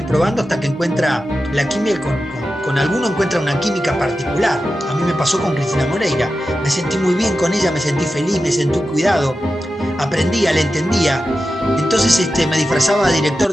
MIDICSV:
0, 0, Header, 1, 8, 480
1, 0, Start_track
1, 0, Key_signature, -3, "minor"
1, 0, Tempo, 790514
1, 63, Time_signature, 12, 3, 24, 8
1, 1021, Tempo, 739827
1, 1981, Tempo, 737101
1, 7261, Tempo, 708383
1, 8739, End_track
2, 0, Start_track
2, 0, Title_t, "Oboe"
2, 0, Program_c, 0, 68
2, 792, Note_on_c, 0, 67, 55
2, 1265, Note_on_c, 0, 72, 57
2, 1275, Note_off_c, 0, 67, 0
2, 1506, Note_on_c, 0, 71, 60
2, 1515, Note_off_c, 0, 72, 0
2, 1990, Note_on_c, 0, 74, 57
2, 1999, Note_off_c, 0, 71, 0
2, 2226, Note_on_c, 0, 77, 64
2, 2236, Note_off_c, 0, 74, 0
2, 2455, Note_off_c, 0, 77, 0
2, 2459, Note_on_c, 0, 79, 53
2, 2698, Note_on_c, 0, 77, 61
2, 2708, Note_off_c, 0, 79, 0
2, 2947, Note_on_c, 0, 75, 68
2, 2957, Note_off_c, 0, 77, 0
2, 3422, Note_on_c, 0, 74, 70
2, 3432, Note_off_c, 0, 75, 0
2, 3658, Note_on_c, 0, 72, 63
2, 3668, Note_off_c, 0, 74, 0
2, 3914, Note_on_c, 0, 74, 50
2, 3924, Note_off_c, 0, 72, 0
2, 3974, Note_on_c, 0, 72, 51
2, 3984, Note_off_c, 0, 74, 0
2, 4032, Note_on_c, 0, 70, 53
2, 4042, Note_off_c, 0, 72, 0
2, 4081, Note_on_c, 0, 72, 54
2, 4091, Note_off_c, 0, 70, 0
2, 4142, Note_on_c, 0, 70, 54
2, 4152, Note_off_c, 0, 72, 0
2, 4378, Note_on_c, 0, 72, 66
2, 4388, Note_off_c, 0, 70, 0
2, 5576, Note_off_c, 0, 72, 0
2, 6541, Note_on_c, 0, 72, 59
2, 7016, Note_on_c, 0, 77, 65
2, 7026, Note_off_c, 0, 72, 0
2, 7259, Note_on_c, 0, 76, 69
2, 7269, Note_off_c, 0, 77, 0
2, 7757, Note_on_c, 0, 79, 68
2, 7767, Note_off_c, 0, 76, 0
2, 7989, Note_on_c, 0, 82, 74
2, 7999, Note_off_c, 0, 79, 0
2, 8236, Note_on_c, 0, 84, 64
2, 8247, Note_off_c, 0, 82, 0
2, 8469, Note_off_c, 0, 84, 0
2, 8477, Note_on_c, 0, 82, 79
2, 8706, Note_on_c, 0, 80, 82
2, 8717, Note_off_c, 0, 82, 0
2, 8739, Note_off_c, 0, 80, 0
2, 8739, End_track
3, 0, Start_track
3, 0, Title_t, "Violin section"
3, 0, Program_c, 1, 48
3, 788, Note_on_c, 1, 60, 44
3, 1236, Note_off_c, 1, 60, 0
3, 1256, Note_on_c, 1, 63, 47
3, 1498, Note_off_c, 1, 63, 0
3, 1501, Note_on_c, 1, 62, 58
3, 1982, Note_off_c, 1, 62, 0
3, 1986, Note_on_c, 1, 65, 51
3, 2216, Note_on_c, 1, 71, 54
3, 2224, Note_off_c, 1, 65, 0
3, 2438, Note_off_c, 1, 71, 0
3, 2446, Note_on_c, 1, 71, 52
3, 2689, Note_off_c, 1, 71, 0
3, 2703, Note_on_c, 1, 68, 49
3, 2937, Note_on_c, 1, 67, 58
3, 2945, Note_off_c, 1, 68, 0
3, 3414, Note_off_c, 1, 67, 0
3, 3414, Note_on_c, 1, 65, 49
3, 3650, Note_on_c, 1, 63, 48
3, 3654, Note_off_c, 1, 65, 0
3, 4120, Note_off_c, 1, 63, 0
3, 4120, Note_on_c, 1, 62, 55
3, 4369, Note_off_c, 1, 62, 0
3, 4376, Note_on_c, 1, 63, 57
3, 5575, Note_off_c, 1, 63, 0
3, 6545, Note_on_c, 1, 63, 53
3, 6993, Note_off_c, 1, 63, 0
3, 7018, Note_on_c, 1, 68, 55
3, 7258, Note_off_c, 1, 68, 0
3, 7260, Note_on_c, 1, 67, 65
3, 7747, Note_off_c, 1, 67, 0
3, 7753, Note_on_c, 1, 70, 59
3, 7992, Note_off_c, 1, 70, 0
3, 7996, Note_on_c, 1, 76, 68
3, 8230, Note_off_c, 1, 76, 0
3, 8238, Note_on_c, 1, 76, 65
3, 8466, Note_off_c, 1, 76, 0
3, 8473, Note_on_c, 1, 73, 58
3, 8705, Note_off_c, 1, 73, 0
3, 8716, Note_on_c, 1, 72, 58
3, 8739, Note_off_c, 1, 72, 0
3, 8739, End_track
4, 0, Start_track
4, 0, Title_t, "Cello section"
4, 0, Program_c, 2, 48
4, 64, Note_on_c, 2, 63, 46
4, 1475, Note_off_c, 2, 63, 0
4, 1498, Note_on_c, 2, 67, 49
4, 2221, Note_off_c, 2, 67, 0
4, 2222, Note_on_c, 2, 65, 52
4, 2943, Note_on_c, 2, 67, 55
4, 2944, Note_off_c, 2, 65, 0
4, 4349, Note_off_c, 2, 67, 0
4, 4376, Note_on_c, 2, 68, 48
4, 4615, Note_off_c, 2, 68, 0
4, 4618, Note_on_c, 2, 67, 46
4, 4860, Note_off_c, 2, 67, 0
4, 4866, Note_on_c, 2, 65, 48
4, 5103, Note_off_c, 2, 65, 0
4, 5105, Note_on_c, 2, 63, 50
4, 5341, Note_off_c, 2, 63, 0
4, 5344, Note_on_c, 2, 65, 44
4, 5573, Note_off_c, 2, 65, 0
4, 5574, Note_on_c, 2, 67, 47
4, 5814, Note_off_c, 2, 67, 0
4, 5815, Note_on_c, 2, 68, 55
4, 6532, Note_off_c, 2, 68, 0
4, 6550, Note_on_c, 2, 65, 49
4, 7261, Note_off_c, 2, 65, 0
4, 7264, Note_on_c, 2, 64, 52
4, 7977, Note_off_c, 2, 64, 0
4, 7989, Note_on_c, 2, 67, 62
4, 8698, Note_on_c, 2, 65, 61
4, 8702, Note_off_c, 2, 67, 0
4, 8739, Note_off_c, 2, 65, 0
4, 8739, End_track
5, 0, Start_track
5, 0, Title_t, "Violin section"
5, 0, Program_c, 3, 48
5, 0, Note_on_c, 3, 65, 41
5, 62, Note_off_c, 3, 65, 0
5, 64, Note_on_c, 3, 63, 37
5, 113, Note_off_c, 3, 63, 0
5, 306, Note_on_c, 3, 63, 38
5, 308, Note_off_c, 3, 63, 0
5, 308, Note_on_c, 3, 63, 37
5, 356, Note_off_c, 3, 63, 0
5, 542, Note_on_c, 3, 63, 32
5, 543, Note_off_c, 3, 63, 0
5, 543, Note_on_c, 3, 63, 34
5, 591, Note_off_c, 3, 63, 0
5, 784, Note_on_c, 3, 63, 39
5, 786, Note_off_c, 3, 63, 0
5, 786, Note_on_c, 3, 63, 44
5, 835, Note_off_c, 3, 63, 0
5, 1019, Note_on_c, 3, 63, 37
5, 1020, Note_off_c, 3, 63, 0
5, 1020, Note_on_c, 3, 63, 36
5, 1072, Note_off_c, 3, 63, 0
5, 1258, Note_on_c, 3, 63, 35
5, 1310, Note_off_c, 3, 63, 0
5, 1499, Note_on_c, 3, 62, 36
5, 1500, Note_on_c, 3, 67, 38
5, 1551, Note_off_c, 3, 62, 0
5, 1551, Note_off_c, 3, 67, 0
5, 1731, Note_on_c, 3, 62, 36
5, 1733, Note_on_c, 3, 67, 36
5, 1783, Note_off_c, 3, 62, 0
5, 1785, Note_off_c, 3, 67, 0
5, 1977, Note_on_c, 3, 62, 36
5, 1979, Note_on_c, 3, 67, 36
5, 2030, Note_off_c, 3, 62, 0
5, 2031, Note_off_c, 3, 67, 0
5, 2216, Note_on_c, 3, 67, 39
5, 2217, Note_on_c, 3, 62, 42
5, 2268, Note_off_c, 3, 67, 0
5, 2269, Note_off_c, 3, 62, 0
5, 2455, Note_on_c, 3, 67, 35
5, 2460, Note_on_c, 3, 62, 33
5, 2507, Note_off_c, 3, 67, 0
5, 2512, Note_off_c, 3, 62, 0
5, 2694, Note_on_c, 3, 67, 37
5, 2695, Note_on_c, 3, 62, 35
5, 2746, Note_off_c, 3, 67, 0
5, 2747, Note_off_c, 3, 62, 0
5, 2938, Note_on_c, 3, 60, 41
5, 2941, Note_on_c, 3, 63, 44
5, 2990, Note_off_c, 3, 60, 0
5, 2993, Note_off_c, 3, 63, 0
5, 3182, Note_on_c, 3, 60, 37
5, 3183, Note_on_c, 3, 63, 38
5, 3234, Note_off_c, 3, 60, 0
5, 3236, Note_off_c, 3, 63, 0
5, 3413, Note_on_c, 3, 60, 35
5, 3413, Note_on_c, 3, 63, 33
5, 3465, Note_off_c, 3, 60, 0
5, 3465, Note_off_c, 3, 63, 0
5, 3657, Note_on_c, 3, 63, 41
5, 3659, Note_on_c, 3, 60, 40
5, 3709, Note_off_c, 3, 63, 0
5, 3711, Note_off_c, 3, 60, 0
5, 3894, Note_on_c, 3, 60, 40
5, 3895, Note_on_c, 3, 63, 41
5, 3946, Note_off_c, 3, 60, 0
5, 3947, Note_off_c, 3, 63, 0
5, 4133, Note_on_c, 3, 60, 38
5, 4135, Note_on_c, 3, 63, 35
5, 4185, Note_off_c, 3, 60, 0
5, 4187, Note_off_c, 3, 63, 0
5, 4378, Note_on_c, 3, 63, 37
5, 4380, Note_on_c, 3, 60, 39
5, 4430, Note_off_c, 3, 63, 0
5, 4432, Note_off_c, 3, 60, 0
5, 4627, Note_on_c, 3, 60, 40
5, 4628, Note_on_c, 3, 63, 43
5, 4679, Note_off_c, 3, 60, 0
5, 4680, Note_off_c, 3, 63, 0
5, 4865, Note_on_c, 3, 60, 42
5, 4865, Note_on_c, 3, 63, 42
5, 4917, Note_off_c, 3, 60, 0
5, 4917, Note_off_c, 3, 63, 0
5, 5101, Note_on_c, 3, 60, 41
5, 5103, Note_on_c, 3, 63, 49
5, 5153, Note_off_c, 3, 60, 0
5, 5155, Note_off_c, 3, 63, 0
5, 5342, Note_on_c, 3, 63, 39
5, 5345, Note_on_c, 3, 60, 36
5, 5394, Note_off_c, 3, 63, 0
5, 5397, Note_off_c, 3, 60, 0
5, 5577, Note_on_c, 3, 63, 39
5, 5579, Note_on_c, 3, 60, 38
5, 5629, Note_off_c, 3, 63, 0
5, 5631, Note_off_c, 3, 60, 0
5, 5814, Note_on_c, 3, 63, 46
5, 5815, Note_on_c, 3, 60, 46
5, 5866, Note_off_c, 3, 63, 0
5, 5867, Note_off_c, 3, 60, 0
5, 6062, Note_on_c, 3, 60, 42
5, 6064, Note_on_c, 3, 63, 43
5, 6114, Note_off_c, 3, 60, 0
5, 6116, Note_off_c, 3, 63, 0
5, 6306, Note_on_c, 3, 60, 36
5, 6306, Note_on_c, 3, 63, 38
5, 6358, Note_off_c, 3, 60, 0
5, 6358, Note_off_c, 3, 63, 0
5, 6550, Note_on_c, 3, 60, 48
5, 6552, Note_on_c, 3, 63, 48
5, 6602, Note_off_c, 3, 60, 0
5, 6604, Note_off_c, 3, 63, 0
5, 6781, Note_on_c, 3, 60, 40
5, 6782, Note_on_c, 3, 63, 41
5, 6834, Note_off_c, 3, 60, 0
5, 6834, Note_off_c, 3, 63, 0
5, 7020, Note_on_c, 3, 60, 43
5, 7022, Note_on_c, 3, 63, 39
5, 7072, Note_off_c, 3, 60, 0
5, 7074, Note_off_c, 3, 63, 0
5, 7255, Note_on_c, 3, 60, 44
5, 7256, Note_off_c, 3, 60, 0
5, 7256, Note_on_c, 3, 60, 41
5, 7310, Note_off_c, 3, 60, 0
5, 7498, Note_on_c, 3, 60, 45
5, 7552, Note_off_c, 3, 60, 0
5, 7740, Note_on_c, 3, 60, 46
5, 7742, Note_off_c, 3, 60, 0
5, 7742, Note_on_c, 3, 60, 47
5, 7797, Note_off_c, 3, 60, 0
5, 7982, Note_on_c, 3, 60, 48
5, 7986, Note_off_c, 3, 60, 0
5, 7986, Note_on_c, 3, 60, 45
5, 8040, Note_off_c, 3, 60, 0
5, 8228, Note_on_c, 3, 60, 37
5, 8230, Note_off_c, 3, 60, 0
5, 8230, Note_on_c, 3, 60, 40
5, 8284, Note_off_c, 3, 60, 0
5, 8462, Note_on_c, 3, 60, 41
5, 8463, Note_off_c, 3, 60, 0
5, 8463, Note_on_c, 3, 60, 44
5, 8517, Note_off_c, 3, 60, 0
5, 8700, Note_on_c, 3, 60, 48
5, 8739, Note_off_c, 3, 60, 0
5, 8739, End_track
6, 0, Start_track
6, 0, Title_t, "Viola section"
6, 0, Program_c, 4, 48
6, 63, Note_on_c, 4, 51, 42
6, 65, Note_on_c, 4, 55, 43
6, 112, Note_off_c, 4, 51, 0
6, 114, Note_off_c, 4, 55, 0
6, 302, Note_on_c, 4, 51, 33
6, 303, Note_on_c, 4, 55, 35
6, 351, Note_off_c, 4, 51, 0
6, 352, Note_off_c, 4, 55, 0
6, 551, Note_on_c, 4, 55, 37
6, 552, Note_on_c, 4, 51, 33
6, 599, Note_off_c, 4, 55, 0
6, 600, Note_off_c, 4, 51, 0
6, 790, Note_on_c, 4, 55, 42
6, 791, Note_on_c, 4, 51, 43
6, 838, Note_off_c, 4, 55, 0
6, 840, Note_off_c, 4, 51, 0
6, 1021, Note_on_c, 4, 51, 37
6, 1023, Note_on_c, 4, 55, 37
6, 1073, Note_off_c, 4, 51, 0
6, 1075, Note_off_c, 4, 55, 0
6, 1259, Note_on_c, 4, 51, 34
6, 1259, Note_on_c, 4, 55, 39
6, 1311, Note_off_c, 4, 51, 0
6, 1311, Note_off_c, 4, 55, 0
6, 1504, Note_on_c, 4, 53, 35
6, 1504, Note_on_c, 4, 55, 35
6, 1556, Note_off_c, 4, 53, 0
6, 1556, Note_off_c, 4, 55, 0
6, 1742, Note_on_c, 4, 53, 33
6, 1743, Note_on_c, 4, 55, 34
6, 1794, Note_off_c, 4, 53, 0
6, 1795, Note_off_c, 4, 55, 0
6, 1987, Note_on_c, 4, 53, 38
6, 1988, Note_on_c, 4, 55, 37
6, 2039, Note_off_c, 4, 53, 0
6, 2040, Note_off_c, 4, 55, 0
6, 2223, Note_on_c, 4, 53, 39
6, 2227, Note_on_c, 4, 55, 37
6, 2275, Note_off_c, 4, 53, 0
6, 2279, Note_off_c, 4, 55, 0
6, 2466, Note_on_c, 4, 55, 34
6, 2467, Note_on_c, 4, 53, 34
6, 2518, Note_off_c, 4, 55, 0
6, 2519, Note_off_c, 4, 53, 0
6, 2704, Note_on_c, 4, 53, 34
6, 2704, Note_on_c, 4, 55, 36
6, 2756, Note_off_c, 4, 53, 0
6, 2756, Note_off_c, 4, 55, 0
6, 2941, Note_on_c, 4, 51, 42
6, 2944, Note_on_c, 4, 55, 41
6, 2993, Note_off_c, 4, 51, 0
6, 2996, Note_off_c, 4, 55, 0
6, 3184, Note_on_c, 4, 55, 33
6, 3185, Note_on_c, 4, 51, 33
6, 3237, Note_off_c, 4, 51, 0
6, 3237, Note_off_c, 4, 55, 0
6, 3418, Note_on_c, 4, 51, 39
6, 3418, Note_on_c, 4, 55, 38
6, 3470, Note_off_c, 4, 51, 0
6, 3470, Note_off_c, 4, 55, 0
6, 3654, Note_on_c, 4, 51, 41
6, 3654, Note_on_c, 4, 55, 45
6, 3706, Note_off_c, 4, 51, 0
6, 3706, Note_off_c, 4, 55, 0
6, 3897, Note_on_c, 4, 51, 41
6, 3897, Note_on_c, 4, 55, 39
6, 3949, Note_off_c, 4, 51, 0
6, 3949, Note_off_c, 4, 55, 0
6, 4140, Note_on_c, 4, 51, 38
6, 4140, Note_on_c, 4, 55, 39
6, 4192, Note_off_c, 4, 51, 0
6, 4193, Note_off_c, 4, 55, 0
6, 4379, Note_on_c, 4, 51, 39
6, 4379, Note_on_c, 4, 55, 37
6, 4431, Note_off_c, 4, 51, 0
6, 4431, Note_off_c, 4, 55, 0
6, 4624, Note_on_c, 4, 51, 41
6, 4624, Note_on_c, 4, 55, 36
6, 4676, Note_off_c, 4, 51, 0
6, 4676, Note_off_c, 4, 55, 0
6, 4865, Note_on_c, 4, 51, 40
6, 4866, Note_on_c, 4, 55, 42
6, 4917, Note_off_c, 4, 51, 0
6, 4918, Note_off_c, 4, 55, 0
6, 5105, Note_on_c, 4, 51, 42
6, 5106, Note_on_c, 4, 55, 42
6, 5157, Note_off_c, 4, 51, 0
6, 5158, Note_off_c, 4, 55, 0
6, 5335, Note_on_c, 4, 55, 42
6, 5336, Note_on_c, 4, 51, 41
6, 5387, Note_off_c, 4, 55, 0
6, 5388, Note_off_c, 4, 51, 0
6, 5577, Note_on_c, 4, 55, 42
6, 5578, Note_on_c, 4, 51, 40
6, 5629, Note_off_c, 4, 55, 0
6, 5630, Note_off_c, 4, 51, 0
6, 5813, Note_on_c, 4, 56, 46
6, 5815, Note_on_c, 4, 48, 49
6, 5865, Note_off_c, 4, 56, 0
6, 5867, Note_off_c, 4, 48, 0
6, 6060, Note_on_c, 4, 48, 38
6, 6060, Note_on_c, 4, 56, 39
6, 6112, Note_off_c, 4, 48, 0
6, 6112, Note_off_c, 4, 56, 0
6, 6305, Note_on_c, 4, 48, 41
6, 6307, Note_on_c, 4, 56, 40
6, 6357, Note_off_c, 4, 48, 0
6, 6359, Note_off_c, 4, 56, 0
6, 6544, Note_on_c, 4, 48, 49
6, 6545, Note_on_c, 4, 56, 46
6, 6596, Note_off_c, 4, 48, 0
6, 6597, Note_off_c, 4, 56, 0
6, 6779, Note_on_c, 4, 48, 44
6, 6781, Note_on_c, 4, 56, 42
6, 6831, Note_off_c, 4, 48, 0
6, 6833, Note_off_c, 4, 56, 0
6, 7018, Note_on_c, 4, 48, 43
6, 7021, Note_on_c, 4, 56, 42
6, 7070, Note_off_c, 4, 48, 0
6, 7073, Note_off_c, 4, 56, 0
6, 7259, Note_on_c, 4, 48, 41
6, 7260, Note_on_c, 4, 58, 40
6, 7314, Note_off_c, 4, 48, 0
6, 7314, Note_off_c, 4, 58, 0
6, 7504, Note_on_c, 4, 48, 42
6, 7504, Note_on_c, 4, 58, 42
6, 7558, Note_off_c, 4, 48, 0
6, 7558, Note_off_c, 4, 58, 0
6, 7749, Note_on_c, 4, 48, 40
6, 7751, Note_on_c, 4, 58, 43
6, 7803, Note_off_c, 4, 48, 0
6, 7805, Note_off_c, 4, 58, 0
6, 7991, Note_on_c, 4, 58, 46
6, 7992, Note_on_c, 4, 48, 45
6, 8045, Note_off_c, 4, 58, 0
6, 8046, Note_off_c, 4, 48, 0
6, 8230, Note_on_c, 4, 58, 43
6, 8233, Note_on_c, 4, 48, 43
6, 8285, Note_off_c, 4, 58, 0
6, 8287, Note_off_c, 4, 48, 0
6, 8462, Note_on_c, 4, 48, 40
6, 8463, Note_on_c, 4, 58, 41
6, 8516, Note_off_c, 4, 48, 0
6, 8518, Note_off_c, 4, 58, 0
6, 8698, Note_on_c, 4, 56, 55
6, 8700, Note_on_c, 4, 48, 52
6, 8739, Note_off_c, 4, 48, 0
6, 8739, Note_off_c, 4, 56, 0
6, 8739, End_track
7, 0, Start_track
7, 0, Title_t, "Timpani"
7, 0, Program_c, 5, 47
7, 64, Note_on_c, 5, 48, 57
7, 765, Note_off_c, 5, 48, 0
7, 8739, End_track
8, 0, Start_track
8, 0, Title_t, "Double bass section"
8, 0, Program_c, 6, 48
8, 63, Note_on_c, 6, 36, 43
8, 112, Note_off_c, 6, 36, 0
8, 305, Note_on_c, 6, 36, 41
8, 353, Note_off_c, 6, 36, 0
8, 548, Note_on_c, 6, 36, 45
8, 597, Note_off_c, 6, 36, 0
8, 791, Note_on_c, 6, 36, 46
8, 840, Note_off_c, 6, 36, 0
8, 1023, Note_on_c, 6, 36, 37
8, 1075, Note_off_c, 6, 36, 0
8, 1262, Note_on_c, 6, 36, 45
8, 1314, Note_off_c, 6, 36, 0
8, 1502, Note_on_c, 6, 38, 41
8, 1554, Note_off_c, 6, 38, 0
8, 1744, Note_on_c, 6, 38, 48
8, 1796, Note_off_c, 6, 38, 0
8, 1985, Note_on_c, 6, 38, 43
8, 2037, Note_off_c, 6, 38, 0
8, 2221, Note_on_c, 6, 38, 38
8, 2273, Note_off_c, 6, 38, 0
8, 2465, Note_on_c, 6, 38, 42
8, 2517, Note_off_c, 6, 38, 0
8, 2705, Note_on_c, 6, 38, 45
8, 2757, Note_off_c, 6, 38, 0
8, 2949, Note_on_c, 6, 39, 39
8, 3001, Note_off_c, 6, 39, 0
8, 3188, Note_on_c, 6, 39, 45
8, 3240, Note_off_c, 6, 39, 0
8, 3424, Note_on_c, 6, 39, 44
8, 3476, Note_off_c, 6, 39, 0
8, 3664, Note_on_c, 6, 39, 46
8, 3716, Note_off_c, 6, 39, 0
8, 3898, Note_on_c, 6, 39, 41
8, 3951, Note_off_c, 6, 39, 0
8, 4137, Note_on_c, 6, 39, 44
8, 4189, Note_off_c, 6, 39, 0
8, 4381, Note_on_c, 6, 39, 42
8, 4433, Note_off_c, 6, 39, 0
8, 4630, Note_on_c, 6, 39, 50
8, 4682, Note_off_c, 6, 39, 0
8, 4870, Note_on_c, 6, 39, 47
8, 4922, Note_off_c, 6, 39, 0
8, 5109, Note_on_c, 6, 39, 41
8, 5161, Note_off_c, 6, 39, 0
8, 5348, Note_on_c, 6, 39, 37
8, 5400, Note_off_c, 6, 39, 0
8, 5582, Note_on_c, 6, 39, 47
8, 5634, Note_off_c, 6, 39, 0
8, 5821, Note_on_c, 6, 41, 45
8, 5873, Note_off_c, 6, 41, 0
8, 6064, Note_on_c, 6, 41, 47
8, 6116, Note_off_c, 6, 41, 0
8, 6310, Note_on_c, 6, 41, 43
8, 6362, Note_off_c, 6, 41, 0
8, 6550, Note_on_c, 6, 41, 47
8, 6602, Note_off_c, 6, 41, 0
8, 6783, Note_on_c, 6, 41, 44
8, 6835, Note_off_c, 6, 41, 0
8, 7020, Note_on_c, 6, 41, 50
8, 7072, Note_off_c, 6, 41, 0
8, 7260, Note_on_c, 6, 31, 44
8, 7314, Note_off_c, 6, 31, 0
8, 7501, Note_on_c, 6, 31, 46
8, 7556, Note_off_c, 6, 31, 0
8, 7744, Note_on_c, 6, 31, 52
8, 7799, Note_off_c, 6, 31, 0
8, 7985, Note_on_c, 6, 31, 48
8, 8039, Note_off_c, 6, 31, 0
8, 8229, Note_on_c, 6, 31, 43
8, 8283, Note_off_c, 6, 31, 0
8, 8466, Note_on_c, 6, 31, 50
8, 8520, Note_off_c, 6, 31, 0
8, 8703, Note_on_c, 6, 32, 50
8, 8739, Note_off_c, 6, 32, 0
8, 8739, End_track
0, 0, End_of_file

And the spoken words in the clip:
ir probando hasta que encuentra la química con, con, con, alguno encuentra una química particular. A mí me pasó con Cristina Moreira. Me sentí muy bien con ella, me sentí feliz, me sentí cuidado, aprendía, le entendía. Entonces este, me disfrazaba de director